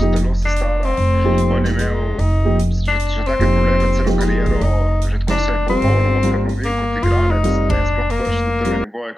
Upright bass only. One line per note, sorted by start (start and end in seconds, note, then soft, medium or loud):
0.00 0.93 F1 medium
0.98 2.15 F1 medium
2.18 3.36 F1 medium
3.39 4.57 F1 medium
4.61 5.78 F1 medium
5.82 6.99 G1 medium
7.03 8.20 F1 medium
8.26 8.84 F1 medium